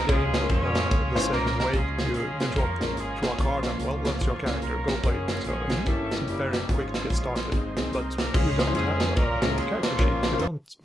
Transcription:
Already playing: G#4
0.08 C#2 C#3 G#3 C#4 F4 G#4 C#5 F5, kick, ride bell
0.34 snare, ride bell
0.40 G#3 C#4 F4 G#4 A#4
0.49 F2 C#4 F4 G#4 C#5, kick, ride bell
0.75 snare, ride bell
0.91 C#2, kick, ride bell
1.15 G#1 G#3 C#4 E4 G#4 C5, snare, ride bell
1.20 F4
1.31 C2 A#3 A#4, snare
1.46 snare
1.58 A#3 A#4, snare
1.73 C#2 C#3 F3 G#3 C#4 F4 G#4 C#5 F5 C#6, kick, closed hi-hat
1.99 snare, closed hi-hat
2.14 D#2 G#3 C#4 F4 G#4, closed hi-hat
2.40 snare, closed hi-hat
2.56 F2 A#3 C#4 F4 A#4, kick, closed hi-hat
2.79 A#1 G#3 C#4 F4 A#4, snare, closed hi-hat
2.96 G#1 G#3 C#4 F4 G#4, closed hi-hat
3.23 snare, closed hi-hat
3.37 A#1 A#2 F3 A#3 C#4 F4 A#4, kick, closed hi-hat
3.63 snare, closed hi-hat
3.79 C#2 F3 A#3 C#4 F4, closed hi-hat
4.05 snare, closed hi-hat
4.21 D#2, kick, closed hi-hat
4.45 C#2 G#3 A#3 C#4 F4 G4 G#4, snare, closed hi-hat
4.51 G#4
4.62 C2 A#3 C#4 F4 A#4, closed hi-hat
4.88 A#1, snare, closed hi-hat
5.03 F#1 F#3 G#3 A#3 C#4 F#4 G#4 A#4 F#5 C#6, kick, closed hi-hat
5.28 G#3 G#4, snare, closed hi-hat
5.44 A#1 G#3 C#4 G#4, closed hi-hat
5.70 snare, closed hi-hat
5.85 G1 G2 G3 A3 A#3 C#4 E4 G4 A4 E5 G5 C#6, kick, closed hi-hat
6.10 A#3 C#4 E4 G4, snare, closed hi-hat
6.28 F#1 G3 A#3 E4 G4, closed hi-hat
6.53 snare, closed hi-hat
6.68 G#1 G#2 F3 G#3 C#4 F4 G#4 C#5 F5 C#6, kick, closed hi-hat
6.94 snare, closed hi-hat
7.10 A#1 F3 G#3 C#4 F4, kick, closed hi-hat
7.36 snare, closed hi-hat
7.51 G#1 G#2 D#3 G#3 C4 D#4 G#4 C5 D#5 C6, kick, closed hi-hat
7.76 C2 G#3 C4 D#4 G#4, snare, closed hi-hat
7.92 C2 A#3 D#4 A#4, closed hi-hat
8.17 A#3 A#4, snare, closed hi-hat
8.33 C#2 C#3 G#3 C#4 F4 G#4 C#5, kick, crash
8.59 snare, ride bell
8.67 G#3 C#4 E4 G#4 C5
8.73 F2 G#3 C#4 F4 G#4, ride bell
9.00 snare, ride bell
9.15 C2 A#3 C#4 F4 A#4, kick, ride bell
9.42 C#2 G#3 C#4 F4 G#4 C#5, snare, ride bell
9.56 D#2 G#3 G#4, ride bell
9.82 F3 A#3 C#4 F4, snare, ride bell
9.98 A#1 A#2 A#3 C#4 F4 A#4 C#5, kick, ride bell
10.23 snare, ride bell
10.32 A#3 C#4 F4 A#4 C5
10.39 F2 F3 A#3 C#4 F4, ride bell

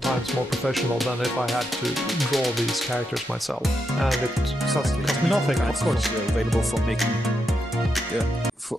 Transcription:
0.04 A#1 F#3 C#4 F4 A#4, snare, closed hi-hat
0.17 kick
0.28 F#3 C#4 F4 G#4, snare, closed hi-hat
0.52 A#1 F#3 C#4 F4 A#4, kick, snare, closed hi-hat
0.76 F#3 C#4 F4 A#4, snare, closed hi-hat
1.00 A#2 F#3 C#4 F4 A#4, kick, snare, closed hi-hat
1.24 F#3 C#4 F4 A#4, snare, closed hi-hat
1.48 A#1 F#3 C#4 F4 A#4, snare, open hi-hat
1.61 snare
1.72 F#3 C#4 D#4 A#4, kick, snare, closed hi-hat
1.85 snare
1.96 D#2 F#3 C#4 D#4 C#5, snare, closed hi-hat
2.09 kick, snare
2.20 F#3 C#4 D#4 A#4, snare, closed hi-hat
2.33 snare, closed hi-hat
2.44 D#2 F#3 C#4 D#4 A#4, kick, snare, closed hi-hat
2.57 snare
2.68 F#3 C#4 D#4 A#4, snare, closed hi-hat
2.81 snare, closed hi-hat
2.92 D#3 F#3 C#4 D#4 F#4, closed hi-hat
3.16 kick, snare
3.65 G#3 B3 C#4 F4 B4 F5, kick, closed hi-hat, crash
3.89 C#3 G#3 B3 C#4 F4 C#5 D#5, closed hi-hat
4.01 kick
4.12 G#3 B3 C#4 F4 B4 F5, clap, closed hi-hat
4.26 closed hi-hat
4.36 C#3 G#3 B3 C#4 F4 G#4, kick, closed hi-hat
4.50 D#5
4.60 G#3 B3 C#4 F4 B4, closed hi-hat
4.74 closed hi-hat
4.84 C#3 G#3 B3 C#4 F4 C#5, kick, closed hi-hat
4.97 C#3
5.08 G#3 B3 C#4 F4 A#4 F5, clap, closed hi-hat
5.21 C#3
5.33 C#3 G#3 B3 C#4 F4 B4, closed hi-hat
5.56 G#3 A#3 D#4 F4 A#4 D#5, kick, closed hi-hat
5.80 A#2 G#3 A#3 D#4 F4 A#4 C#5, closed hi-hat
5.93 kick
6.04 G#3 A#3 D#4 F4 A#4 D#5, clap, closed hi-hat
6.17 closed hi-hat
6.28 A#2 G#3 A#3 D#4 F4 A#4, kick, closed hi-hat
6.42 C#5
6.52 G#3 A#3 D#4 F4 A#4, kick, closed hi-hat
6.65 closed hi-hat
6.77 A#2 G#3 A#3 D#4 F4 A#4 D#5, kick, closed hi-hat
6.89 A#2
7.00 G#3 A#3 D#4 F4 C#5, clap, closed hi-hat
7.13 A#2
7.24 A#2 G#3 A#3 D#4 F4 C#5, closed hi-hat
7.48 F#3 A#3 C#4 F4 A#4 F5, kick, closed hi-hat
7.72 A#2 F#3 A#3 C#4 F4 A#4 D#5, closed hi-hat
7.85 kick
7.96 F#3 A#3 C#4 F4 A#4 F5, clap, closed hi-hat
8.10 closed hi-hat
8.20 A#2 F#3 A#3 C#4 F4 A#4, kick, closed hi-hat
8.33 D#5
8.44 F#3 A#3 C#4 F4 A#4, closed hi-hat

